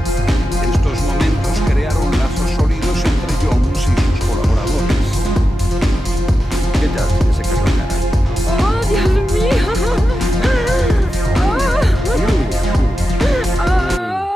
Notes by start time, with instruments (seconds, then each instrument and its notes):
Already playing: synth drone F3 F4, ambient pad F4 C5 G#5
0.05 sub bass F1, acid bass F3, open hi-hat, tambourine
0.17 sub bass F1, acid bass F2, closed hi-hat, tambourine
0.28 acid bass F3, kick, snare, closed hi-hat, tambourine
0.40 sub bass F1, acid bass F3, tambourine
0.51 sub bass F1, acid bass F3, open hi-hat, tambourine
0.63 sub bass F1, closed hi-hat, tambourine
0.75 acid bass F2, kick, closed hi-hat, tambourine
0.86 sub bass F1, acid bass A#2, snare
0.98 acid bass F1, sub bass F1, open hi-hat, tambourine
1.09 sub bass F1, acid bass F3, closed hi-hat, tambourine
1.21 acid bass G2, kick, snare, closed hi-hat, tambourine
1.33 sub bass F1, tambourine
1.44 sub bass F1, acid bass F3, open hi-hat, tambourine
1.56 sub bass F1, acid bass G#3, snare, closed hi-hat, tambourine
1.67 acid bass G2, kick, closed hi-hat, tambourine
1.79 sub bass F1, acid bass G#2
1.86 sub bass F1, acid bass F2, ambient pad C6, open hi-hat, tambourine
2.02 sub bass F1, acid bass F3, closed hi-hat, tambourine
2.13 acid bass G2, kick, snare, closed hi-hat, tambourine
2.25 sub bass F1, acid bass F3, snare, tambourine
2.36 sub bass F1, acid bass F3, open hi-hat, tambourine
2.48 sub bass F1, closed hi-hat, tambourine
2.59 acid bass G2, kick, closed hi-hat, tambourine
2.71 sub bass F1, snare, tambourine
2.82 sub bass F1, acid bass F3, snare, open hi-hat, tambourine
2.94 sub bass F1, acid bass F3, closed hi-hat, tambourine
3.05 acid bass F3, kick, snare, closed hi-hat, tambourine
3.17 sub bass F1, acid bass F3, snare, tambourine
3.28 sub bass F1, acid bass G#2, snare, open hi-hat, tambourine
3.40 sub bass F1, acid bass F2, closed hi-hat, tambourine
3.52 kick, closed hi-hat, tambourine
3.63 sub bass F1, acid bass D#2, closed hi-hat, tambourine
3.75 sub bass F1, acid bass D#3, open hi-hat, tambourine
3.86 sub bass F1, acid bass F2, closed hi-hat, tambourine
3.98 acid bass G#2, kick, snare, closed hi-hat, tambourine
4.09 sub bass F1, acid bass F2, tambourine
4.21 sub bass F1, acid bass F2, snare, open hi-hat, tambourine
4.33 sub bass F1, closed hi-hat, tambourine
4.44 acid bass F2, synth drone F3 F4, kick, closed hi-hat, crash, ride, tambourine
4.56 sub bass F1, acid bass A#2, snare
4.67 acid bass F1, sub bass F1, open hi-hat, ride, tambourine
4.79 sub bass F1, acid bass F3, closed hi-hat, tambourine
4.90 acid bass G2, kick, snare, closed hi-hat, ride, tambourine
5.02 sub bass F1, tambourine
5.13 sub bass F1, acid bass F3, open hi-hat, ride, tambourine
5.25 sub bass F1, acid bass G#3, snare, closed hi-hat, tambourine
5.36 acid bass G2, kick, closed hi-hat, ride, tambourine
5.48 sub bass F1, acid bass G#2
5.55 ambient pad G#5
5.59 sub bass F1, acid bass F2, open hi-hat, ride, tambourine
5.71 sub bass F1, acid bass F3, closed hi-hat, tambourine
5.82 acid bass G2, kick, snare, closed hi-hat, ride, tambourine
5.94 sub bass F1, acid bass F3, snare, tambourine
6.05 sub bass F1, acid bass F3, open hi-hat, ride, tambourine
6.17 sub bass F1, closed hi-hat, tambourine
6.28 acid bass G2, kick, closed hi-hat, ride, tambourine
6.40 sub bass F1, snare, tambourine
6.51 sub bass F1, acid bass F3, snare, open hi-hat, ride, tambourine
6.63 sub bass F1, acid bass F3, closed hi-hat, tambourine
6.74 acid bass F3, kick, snare, closed hi-hat, ride, tambourine
6.86 sub bass F1, acid bass F3, snare, tambourine
6.98 sub bass F1, acid bass G#2, open hi-hat, ride, tambourine
7.09 sub bass F1, acid bass F2, closed hi-hat, tambourine
7.21 kick, closed hi-hat, ride, tambourine
7.33 sub bass F1, acid bass D#2, closed hi-hat
7.44 sub bass F1, acid bass F3, open hi-hat, ride, tambourine
7.56 sub bass F1, acid bass F2, closed hi-hat, tambourine
7.67 acid bass F3, kick, snare, closed hi-hat, ride, tambourine
7.79 sub bass F1, acid bass F3, tambourine
7.90 sub bass F1, acid bass F3, open hi-hat, ride, tambourine
8.02 sub bass F1, closed hi-hat, tambourine
8.13 acid bass F2, kick, closed hi-hat, ride, tambourine
8.25 sub bass F1, acid bass A#2, snare
8.36 acid bass F1, sub bass F1, open hi-hat, ride, tambourine
8.48 sub bass F1, acid bass F3, closed hi-hat, tambourine
8.59 acid bass G2, kick, snare, closed hi-hat, ride, tambourine
8.71 sub bass F1, tambourine
8.82 sub bass F1, acid bass F3, open hi-hat, ride, tambourine
8.94 sub bass F1, acid bass G#3, snare, closed hi-hat, tambourine
9.05 acid bass G2, kick, closed hi-hat, ride, tambourine
9.17 sub bass F1, acid bass G#2
9.25 sub bass F1, acid bass F2, ambient pad D#5, open hi-hat, ride, tambourine
9.40 sub bass F1, acid bass F3, closed hi-hat, tambourine
9.51 acid bass G2, kick, snare, closed hi-hat, ride, tambourine
9.63 sub bass F1, acid bass F3, snare, tambourine
9.75 sub bass F1, acid bass F3, open hi-hat, ride, tambourine
9.86 sub bass F1, closed hi-hat, tambourine
9.98 acid bass G2, kick, closed hi-hat, ride, tambourine
10.10 sub bass F1, snare, tambourine
10.21 sub bass F1, acid bass F3, snare, open hi-hat, ride, tambourine
10.33 sub bass F1, acid bass F3, closed hi-hat, tambourine
10.44 acid bass F3, kick, snare, closed hi-hat, ride, tambourine
10.56 sub bass F1, acid bass F3, snare, tambourine
10.67 sub bass F1, acid bass G#2, open hi-hat, ride, tambourine
10.79 sub bass F1, acid bass F2, closed hi-hat, tambourine
10.90 kick, closed hi-hat, ride, tambourine
11.02 sub bass F1, acid bass D#2, closed hi-hat
11.13 sub bass F1, acid bass F3, open hi-hat, ride, tambourine
11.25 sub bass F1, acid bass F2, closed hi-hat, tambourine
11.36 acid bass F3, kick, snare, closed hi-hat, ride, tambourine
11.48 sub bass F1, acid bass F3, tambourine
11.59 sub bass F1, acid bass F3, open hi-hat, ride, tambourine
11.71 sub bass F1, closed hi-hat, tambourine
11.82 acid bass F2, kick, closed hi-hat, ride, tambourine
11.94 sub bass F1, acid bass A#2, snare
12.05 sub bass F1, acid bass F1, open hi-hat, ride, tambourine
12.17 sub bass F1, acid bass F3, closed hi-hat, tambourine
12.28 acid bass G2, kick, snare, closed hi-hat, ride, tambourine
12.40 sub bass F1, acid bass F3, tambourine
12.52 sub bass F1, acid bass F3, open hi-hat, ride, tambourine
12.63 sub bass F1, acid bass G#3, snare, closed hi-hat, tambourine
12.75 acid bass G2, kick, closed hi-hat, ride, tambourine
12.86 sub bass F1, acid bass G#2
12.94 sub bass F1, acid bass F2, ambient pad G#5
12.98 open hi-hat, ride, tambourine
13.09 sub bass F1, acid bass F3, closed hi-hat, tambourine
13.21 acid bass G2, kick, snare, closed hi-hat, ride, tambourine
13.33 sub bass F1, acid bass F3, snare, tambourine
13.44 sub bass F1, acid bass F3, open hi-hat, ride, tambourine
13.56 sub bass F1, closed hi-hat, tambourine
13.67 acid bass G2, kick, closed hi-hat, ride, tambourine
13.79 sub bass F1, snare, tambourine
13.90 sub bass F1, acid bass F3, snare, open hi-hat, ride, tambourine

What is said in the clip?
Estos momentos crearon lazos sólidos entre Jones y sus colaboradores. ¿Qué tal si me secas la cara? ¡Oh, Dios mío!